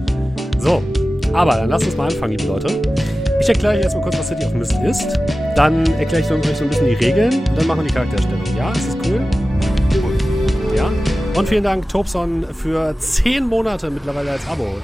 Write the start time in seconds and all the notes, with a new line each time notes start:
Already playing: G3 B3 C#4 F#4 G4
0.07 C2 C3 A3 D4 E4 G4, kick, closed hi-hat
0.36 A3 D4 E4 G4, closed hi-hat
0.53 C2, kick
0.66 G1 G4, snare, closed hi-hat
0.94 F#1 D4, kick, closed hi-hat
1.22 E1 A3 D4 E4 G4 A4, kick, closed hi-hat
1.51 F#1 A3, closed hi-hat
1.81 D4 B4, snare, closed hi-hat
2.09 G4, closed hi-hat
2.38 D2 D3 A3 C#4 E4 F#4 A4, closed hi-hat
2.67 A3 C#4 E4 F#4, closed hi-hat
2.84 D2 C#5, kick
2.96 A1 B4, snare, closed hi-hat
3.13 C#5
3.26 F#1 F#4 C#5, kick, closed hi-hat
3.54 E1 A3 C#4 E4 F#4 C#5, kick, closed hi-hat
3.59 C#5
3.83 F#1 D4, kick, closed hi-hat
3.87 E5
4.12 F#4, snare, closed hi-hat
4.41 A1 C#5, closed hi-hat
4.69 G1 G3 A3 B3 D4 F#4 A4 F#5 A5 B5, kick, closed hi-hat
4.73 F#5
4.98 A3 B3 D4 F#4, closed hi-hat
5.02 D5
5.15 G1, kick
5.28 D2 B4 E5, snare, closed hi-hat
5.57 B1 F#4, kick, closed hi-hat
5.85 G1 A3 B3 D4 F#4 B4 D5, kick, closed hi-hat
6.14 A1 D4, closed hi-hat
6.43 F#4 D5, snare, closed hi-hat
6.72 G#1 B4, closed hi-hat
7.01 A1 A2 G3 B3 C#4 F#4 B4 C#5 F#5 C#6, closed hi-hat
7.30 G3 B3 C#4 F#4, closed hi-hat
7.46 A1, kick
7.59 E2 F#4, snare, closed hi-hat
7.89 C#2 C#4, kick, snare, closed hi-hat
8.16 A1 G3 B3 C#4 F#4, kick, closed hi-hat
8.45 B1 G3, closed hi-hat
8.74 C#4, snare, closed hi-hat
8.91 B4
9.04 B1 E4 C#5, closed hi-hat
9.20 F#4 G4 E5
9.31 C2 C3 G3 A3 D4 E4 C5 E5 A5 D6, kick, closed hi-hat
9.61 G3 A3 D4 E4, closed hi-hat
9.77 C2, kick
9.90 G1 G4, snare, closed hi-hat
9.99 F#4
10.08 G4
10.19 D2 D4, kick, snare, closed hi-hat
10.46 B1 G3 A3 D4 E4 G4, kick, closed hi-hat
10.51 A4
10.76 C2 A3, closed hi-hat
11.06 D4 B4, snare, closed hi-hat
11.34 G#1 G4 C#5, closed hi-hat